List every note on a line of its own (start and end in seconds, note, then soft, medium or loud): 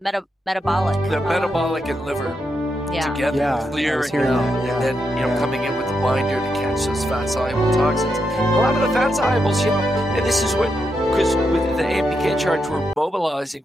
0.64 1.06 G1 medium
0.64 1.49 G2 medium
0.64 1.06 G2 medium
0.64 1.06 G3 medium
0.64 1.06 G4 medium
0.64 1.11 G4 medium
0.64 1.06 G4 medium
0.64 1.10 G4 medium
0.64 1.07 G4 medium
1.08 1.24 A2 soft
1.08 1.23 A3 medium
1.08 1.25 A3 medium
1.08 1.22 A4 medium
1.08 1.24 A4 medium
1.08 1.15 A4 soft
1.08 1.26 A4 medium
1.08 1.25 A4 soft
1.08 1.17 A4 medium
1.21 1.32 G1 medium
1.21 1.32 G2 medium
1.21 1.52 G3 medium
1.21 1.55 G3 medium
1.21 1.54 G4 medium
1.21 1.31 G4 medium
1.21 1.53 G4 medium
1.26 1.34 G4 soft
1.51 1.61 E1 medium
1.51 1.61 E2 medium
1.51 1.81 E3 medium
1.51 1.84 E3 soft
1.51 1.81 E4 medium
1.51 1.66 E4 medium
1.51 1.82 E4 medium
1.51 1.62 E4 medium
1.80 2.10 D2 soft
1.80 1.94 D3 soft
1.80 2.10 D3 soft
1.80 1.94 D4 soft
1.80 1.95 D4 soft
1.80 1.91 D4 soft
1.80 2.11 D4 soft
1.80 1.92 D4 soft
2.09 2.17 G1 medium
2.09 2.16 G2 soft
2.09 2.24 G3 medium
2.09 2.17 G3 medium
2.09 2.16 G4 medium
2.09 2.25 G4 medium
2.09 2.27 G4 medium
2.09 2.26 G4 soft
2.09 2.26 G4 medium
2.24 2.31 E2 soft
2.24 2.31 E3 soft
2.24 2.39 E3 soft
2.24 2.42 E4 soft
2.24 2.39 E4 soft
2.24 2.42 E4 soft
2.24 2.40 E4 medium
2.24 2.41 E4 soft
2.39 3.79 D2 soft
2.39 3.80 D2 soft
2.39 3.79 D3 soft
2.39 3.82 D4 medium
2.39 3.82 D4 soft
2.39 3.79 D4 soft
2.39 3.82 D4 soft
2.39 3.83 D4 soft
4.10 4.81 B1 medium
4.10 4.81 B2 medium
4.10 7.47 G3 soft
4.10 7.48 B3 medium
4.10 7.48 G4 soft
4.10 4.50 G4 medium
4.10 7.53 D5 medium
4.10 8.33 D5 medium
4.10 7.48 G5 medium
4.10 4.24 G5 soft
4.10 7.48 B5 soft
4.26 4.39 B5 soft
4.40 4.53 D6 soft
4.52 4.58 A4 medium
4.52 4.68 G6 soft
4.66 4.94 G4 medium
4.66 4.82 D6 soft
4.83 4.96 B5 soft
4.95 5.67 B1 soft
4.95 5.66 B2 medium
4.95 5.23 E4 medium
4.95 5.11 G5 medium
5.11 5.25 B5 soft
5.25 5.53 D4 medium
5.25 5.39 D6 soft
5.38 5.52 G6 soft
5.53 5.67 G4 medium
5.53 5.67 D6 soft
5.66 5.81 E4 medium
5.66 5.81 B5 medium
5.80 6.52 G1 medium
5.80 6.52 G2 medium
5.80 7.23 D4 medium
5.80 5.94 G5 medium
5.95 6.09 B5 soft
6.10 6.23 D6 medium
6.24 6.38 G6 medium
6.37 6.52 D6 medium
6.51 6.66 B5 medium
6.66 7.37 D2 medium
6.66 6.80 G5 medium
6.80 6.94 B5 medium
6.95 7.09 D6 medium
7.09 7.23 G6 medium
7.24 7.38 D6 medium
7.36 7.51 B5 medium
7.51 8.22 A1 medium
7.51 8.22 A2 medium
7.51 9.19 F#3 medium
7.51 8.33 C4 medium
7.51 8.32 F#4 medium
7.51 7.91 F#4 loud
7.51 9.23 C5 medium
7.51 7.64 F#5 medium
7.51 9.19 A5 medium
7.51 9.22 C6 medium
7.65 7.79 A5 medium
7.78 7.93 C6 medium
7.93 8.08 A4 medium
7.93 8.08 F#6 medium
8.07 8.16 B4 medium
8.07 8.22 C6 medium
8.20 8.35 A5 medium
8.35 9.07 A1 medium
8.35 9.08 A2 medium
8.35 9.21 C4 medium
8.35 8.78 F#4 medium
8.35 9.22 C5 medium
8.35 8.78 C5 loud
8.35 8.50 F#5 medium
8.50 8.64 A5 medium
8.64 8.79 C6 medium
8.78 9.22 E4 medium
8.78 8.94 D5 medium
8.78 8.93 F#6 medium
8.93 9.01 C5 loud
8.93 9.07 C6 medium
9.07 9.22 A5 medium
9.21 9.93 G1 medium
9.21 9.93 G2 medium
9.21 10.76 D3 medium
9.21 9.89 B3 medium
9.21 9.89 D4 medium
9.21 9.30 B4 loud
9.21 10.93 D5 medium
9.21 10.77 D5 medium
9.21 9.35 G5 medium
9.21 10.90 G5 medium
9.21 10.70 B5 medium
9.21 10.91 B5 medium
9.35 9.50 B5 medium
9.50 9.78 D5 medium
9.50 9.65 D6 medium
9.65 9.79 G6 medium
9.79 9.85 B4 medium
9.79 9.93 D6 medium
9.93 10.00 A4 medium
9.93 10.07 B5 medium
10.06 10.79 D2 medium
10.06 10.91 B3 medium
10.06 10.90 D4 medium
10.06 10.57 G4 medium
10.06 10.22 G5 medium
10.22 10.36 B5 medium
10.35 10.50 D6 medium
10.50 10.64 G6 medium
10.57 10.66 A4 medium
10.62 10.78 D6 medium
10.67 10.76 G4 medium
10.76 10.85 F#4 medium
10.76 10.92 B5 medium
10.85 10.94 G4 medium
10.92 11.78 C2 medium
10.92 11.78 C3 medium
10.92 11.83 E3 medium
10.92 11.78 A3 medium
10.92 11.81 E4 medium
10.92 11.36 A4 loud
10.92 11.78 C5 medium
10.92 11.64 E5 medium
10.92 11.77 E5 medium
10.92 11.77 A5 medium
11.37 11.52 F#4 medium
11.52 11.82 E4 medium
11.79 12.72 D2 soft
11.79 12.71 D3 medium
11.79 12.68 A3 medium
11.79 12.25 D4 medium
11.79 12.71 F#4 medium
11.79 12.70 D5 medium
11.79 12.69 F#5 medium
11.79 12.71 F#5 medium
11.79 12.69 A5 medium
11.79 12.70 A5 soft
12.27 12.41 E4 medium
12.42 12.50 F#4 medium
12.70 12.93 G1 medium
12.70 12.78 G2 soft
12.70 12.93 G2 soft
12.70 12.93 D3 soft
12.70 12.93 B3 soft
12.70 12.93 G4 medium
12.70 12.93 D5 soft
12.70 12.93 D5 medium
12.70 12.93 G5 soft
12.70 12.93 G5 medium
12.70 12.93 B5 soft
12.70 12.93 B5 medium
12.79 12.86 G2 soft
12.88 12.93 G2 soft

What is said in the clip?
meta- metabolic. the uh, metabolic and liver yeah. together, Yeah, I was clearing hearing out, that, yeah, and then you know yeah. coming in with the binder to catch those fat soluble toxins. A lot of the fat solubles, you know, and this is what because with the AMPK charge, we're mobilizing